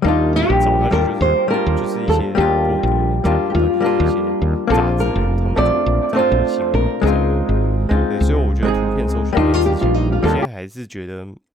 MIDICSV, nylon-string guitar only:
0, 0, Header, 1, 2, 480
1, 0, Start_track
1, 0, Key_signature, -3, "major"
1, 0, Tempo, 582524
1, 35, Time_signature, 4, 2, 24, 8
1, 8612, End_track
2, 0, Start_track
2, 0, Title_t, "Nylon-string guitar"
2, 0, Program_c, 0, 24
2, 49, Note_on_c, 0, 63, 96
2, 290, Note_off_c, 0, 63, 0
2, 296, Note_on_c, 0, 67, 110
2, 733, Note_off_c, 0, 67, 0
2, 766, Note_on_c, 0, 70, 101
2, 830, Note_off_c, 0, 70, 0
2, 1005, Note_on_c, 0, 72, 110
2, 1237, Note_off_c, 0, 72, 0
2, 1240, Note_on_c, 0, 70, 113
2, 1722, Note_off_c, 0, 70, 0
2, 1725, Note_on_c, 0, 69, 101
2, 1789, Note_off_c, 0, 69, 0
2, 1956, Note_on_c, 0, 67, 104
2, 2873, Note_off_c, 0, 67, 0
2, 2883, Note_on_c, 0, 67, 65
2, 2922, Note_off_c, 0, 67, 0
2, 2926, Note_on_c, 0, 65, 88
2, 3608, Note_off_c, 0, 65, 0
2, 3883, Note_on_c, 0, 69, 99
2, 3947, Note_off_c, 0, 69, 0
2, 4121, Note_on_c, 0, 70, 101
2, 4597, Note_off_c, 0, 70, 0
2, 4600, Note_on_c, 0, 74, 115
2, 5072, Note_off_c, 0, 74, 0
2, 5075, Note_on_c, 0, 72, 105
2, 5522, Note_off_c, 0, 72, 0
2, 5559, Note_on_c, 0, 70, 95
2, 5781, Note_off_c, 0, 70, 0
2, 5797, Note_on_c, 0, 68, 84
2, 6723, Note_off_c, 0, 68, 0
2, 7725, Note_on_c, 0, 63, 88
2, 7858, Note_off_c, 0, 63, 0
2, 7858, Note_on_c, 0, 65, 87
2, 7955, Note_off_c, 0, 65, 0
2, 7958, Note_on_c, 0, 67, 102
2, 7999, Note_off_c, 0, 67, 0
2, 8085, Note_on_c, 0, 65, 88
2, 8193, Note_off_c, 0, 65, 0
2, 8193, Note_on_c, 0, 63, 89
2, 8331, Note_off_c, 0, 63, 0
2, 8341, Note_on_c, 0, 65, 86
2, 8443, Note_off_c, 0, 65, 0
2, 8445, Note_on_c, 0, 69, 97
2, 8581, Note_off_c, 0, 69, 0
2, 8612, End_track
0, 0, End_of_file